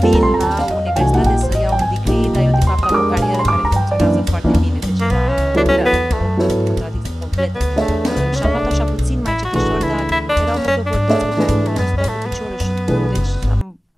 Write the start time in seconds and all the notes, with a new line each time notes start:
Already playing: F2
0.02 G3 C4 F4 A4 A5, ride
0.12 D2 A#5, ride
0.22 A#1 C6
0.31 G1 A#5
0.40 D#2 A5, hi-hat pedal, ride
0.50 snare
0.57 F5, snare, ride
0.68 F2 D#5, ride
0.86 F5
0.96 C2 E3 A3 D4 F#4 G5, hi-hat pedal, ride
1.00 G#5
1.13 F3 A#3 D#4 G4 F#5, ride
1.24 A#1 G5, ride
1.41 C5, ride
1.51 A1 D#5, hi-hat pedal, ride
1.69 G5, ride
1.79 G#1 G#5, ride
1.96 ride
2.05 A#1 F3 A#3 D#4 G4, hi-hat pedal, ride
2.24 ride
2.33 C2, ride
2.38 D#5
2.54 G5
2.61 D#2, hi-hat pedal, ride
2.67 C6
2.78 kick, ride
2.83 D#6
2.89 F2 G#3 D4 G4 A#4, ride
2.94 D6
3.10 F5
3.17 A#2, hi-hat pedal, ride
3.22 G#5
3.34 ride
3.39 C6
3.45 G#2 D6, ride
3.53 F2
3.63 D#2 A#5
3.71 G2, hi-hat pedal, ride
3.76 G5
3.91 D5
3.99 F#2 E3 A#3 C#4 D4, ride
4.27 F2, hi-hat pedal, ride
4.44 E3 A#3 C#4 D4, muted upright bass stroke, kick
4.54 E2, ride
4.82 F#2, hi-hat pedal, ride
4.99 A#3, ride
5.10 B1 B3, ride
5.28 C#4
5.37 C#2, hi-hat pedal, ride
5.54 F#3 B3 D4 E4 A4 C#5, ride
5.65 D2 C#4, ride
5.86 B3
5.92 E2, hi-hat pedal, ride
6.11 A3, kick, ride
6.20 F#2
6.37 F#3 B3 E4 A4 C#5, snare
6.49 G#2, hi-hat pedal, ride
6.67 ride
6.77 A2, ride
6.94 kick
7.04 E2, hi-hat pedal, ride
7.22 ride
7.32 F#2, ride
7.38 C#4
7.55 B3
7.60 D2, hi-hat pedal, ride
7.76 A3 D4 G#4 C#5 E5, snare, ride
7.81 A3
7.88 E2, ride
7.99 A3
8.05 B3, snare, ride
8.16 C#2, hi-hat pedal
8.33 C#4, snare
8.43 D2 A3 D4 G#4 C#5 E5, ride
8.53 B1
8.62 A1
8.70 C#2, hi-hat pedal, ride
8.88 ride
8.98 B1, ride
9.24 A1 E4, hi-hat pedal, ride
9.43 F#4, ride
9.53 B1 E3 A3 D4 F#4 G#4 B4, ride
9.62 A1
9.72 F#1
9.81 C#2 E4, hi-hat pedal, ride
9.98 ride
10.09 D2 E4, ride
10.29 D4
10.36 E2, hi-hat pedal, ride
10.46 snare
10.54 C#4, snare, ride
10.64 F#2 C#4, ride
10.86 D4
10.93 G#2, hi-hat pedal, ride
11.08 A3 D4 G#4 C#5 E5, snare, ride
11.21 A2, ride
11.31 snare
11.37 E3 A3 D4 G#4 B4, snare
11.48 G#2, hi-hat pedal, ride
11.66 A3, ride
11.76 F#2 B3, snare, ride
11.93 kick
11.98 C#4
12.04 A2, hi-hat pedal, ride
12.08 A3
12.22 ride
12.26 B3
12.31 E2, ride
12.49 muted upright bass stroke
12.60 F#2, hi-hat pedal, ride
12.77 ride
12.88 B1 E3 A3 D4 G#4 B4, ride
13.15 F#1, hi-hat pedal, ride
13.42 G#1, ride